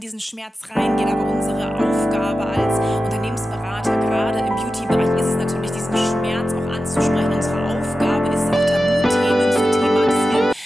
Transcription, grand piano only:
0.75 2.53 G1 medium
0.75 2.53 G2 medium
0.75 1.62 A3 medium
0.75 1.62 B3 medium
0.75 1.63 D4 medium
0.75 1.63 G4 medium
1.78 2.54 A3 medium
1.78 2.57 B3 medium
1.78 2.57 D4 medium
1.78 2.55 E4 medium
2.56 4.60 A1 medium
2.56 4.60 A2 medium
2.56 3.43 A3 medium
2.56 3.43 C4 medium
2.56 3.43 E4 medium
2.56 3.44 G4 medium
3.85 4.72 A3 medium
3.85 4.72 C4 medium
3.85 4.73 E4 medium
3.85 4.73 G4 medium
4.12 4.36 E5 soft
4.38 4.50 G5 medium
4.51 4.87 B5 medium
4.89 6.93 F1 medium
4.89 6.93 F2 medium
4.89 5.76 A3 medium
4.89 5.76 C4 medium
4.89 5.76 F4 medium
4.89 5.77 A4 medium
5.92 6.79 A3 medium
5.92 6.80 C4 medium
5.92 6.80 F4 medium
5.92 6.80 A4 medium
6.96 9.00 F1 medium
6.96 9.00 F2 medium
6.96 7.83 A3 medium
6.96 7.83 D4 medium
6.96 7.84 F4 medium
6.96 7.84 A4 medium
8.00 8.87 A3 medium
8.00 8.87 D4 medium
8.00 8.87 F4 medium
8.00 8.87 A4 medium
9.03 9.78 G2 soft
9.03 9.25 B3 medium
9.03 9.25 D4 medium
9.03 9.26 G4 medium
9.03 9.26 A4 medium
9.29 9.51 B3 medium
9.29 9.51 D4 medium
9.29 9.51 G4 medium
9.29 9.52 B4 medium
9.55 9.77 B3 medium
9.55 9.77 D4 medium
9.55 9.77 G4 medium
9.55 9.78 A4 medium
9.81 10.03 B3 medium
9.81 10.03 D4 medium
9.81 10.03 G4 medium
9.81 10.04 A4 medium
10.07 10.29 B3 medium
10.07 10.29 D4 medium
10.07 10.29 G4 medium
10.07 10.29 A4 medium
10.32 10.53 B3 medium
10.32 10.53 D4 medium
10.32 10.53 G4 soft
10.32 10.53 A4 medium

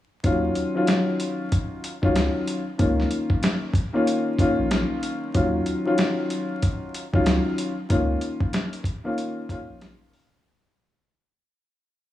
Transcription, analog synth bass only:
0.24 0.50 D#2 loud
2.03 2.29 C#2 medium
2.79 3.06 C#2 loud
4.59 4.85 A#1 medium
5.35 5.61 D#2 loud
7.14 7.40 C#2 loud
7.90 8.16 C#2 loud
9.70 9.96 A#1 medium

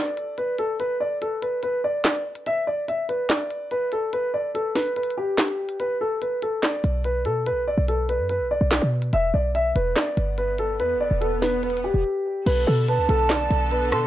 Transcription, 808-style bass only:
6.84 7.27 B1 loud
7.26 7.53 B2 loud
7.52 7.76 B1 loud
7.78 8.21 B1 loud
8.19 8.42 F#2 loud
8.40 8.60 B1 loud
8.61 8.81 B1 loud
8.82 9.12 B2 loud
9.13 9.33 E1 loud
9.34 9.74 B1 loud
9.76 9.96 E1 loud
10.17 10.81 G1 loud
10.80 10.97 E2 loud
10.95 11.10 G1 medium
11.11 11.91 E1 loud
11.94 12.04 E1 loud
12.46 12.66 B1 loud
12.67 13.00 B2 loud
12.98 13.08 D2 loud
13.09 13.49 B1 loud
13.50 13.94 B1 loud
13.92 14.07 B2 loud

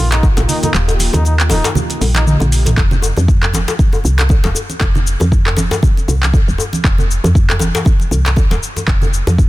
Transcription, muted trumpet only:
0.12 0.25 D#4 medium
0.49 0.58 D#4 medium
0.64 0.70 D#4 medium
1.15 1.21 D#4 medium
1.26 1.35 D#4 medium
1.50 1.66 D#4 medium
2.16 2.23 D#4 medium
2.27 2.36 D#4 medium

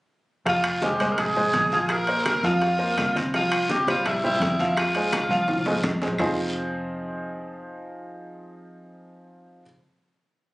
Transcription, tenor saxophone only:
0.49 0.81 F4 loud
0.84 1.14 G4 medium
1.12 1.20 A#4 medium
1.19 1.94 G#4 medium
1.92 2.47 A#4 loud
2.46 3.17 F4 loud
3.36 3.73 F4 medium
3.71 3.88 G4 medium
3.89 4.05 F4 medium
4.07 4.23 E4 medium
4.26 4.74 E4 loud
4.78 5.80 F4 medium

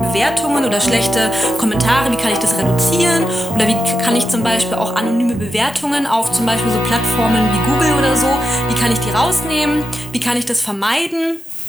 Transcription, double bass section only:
0.00 0.67 B1 medium
0.84 1.55 B1 medium
1.73 2.44 B1 medium
2.62 3.34 B1 medium
3.51 4.24 F#1 medium
4.43 5.16 B1 soft
5.34 6.07 F#1 soft
6.24 9.83 B1 soft

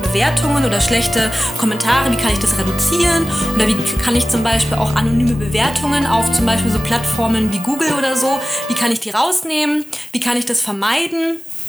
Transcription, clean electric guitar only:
0.00 0.43 D4 medium
0.07 1.92 A#2 medium
0.43 1.18 D4 medium
0.80 1.91 F4 medium
1.18 2.66 D4 medium
1.55 2.29 A#4 medium
1.92 2.29 F4 medium
2.29 4.15 G2 medium
2.67 3.40 B3 medium
3.04 4.13 D4 medium
3.41 4.52 B3 medium
3.78 4.52 G4 medium
4.14 4.52 D4 medium
4.52 5.63 D2 loud
5.64 6.37 E2 medium
6.38 6.74 F#2 loud
6.76 7.12 D2 loud
7.13 7.42 D2 medium

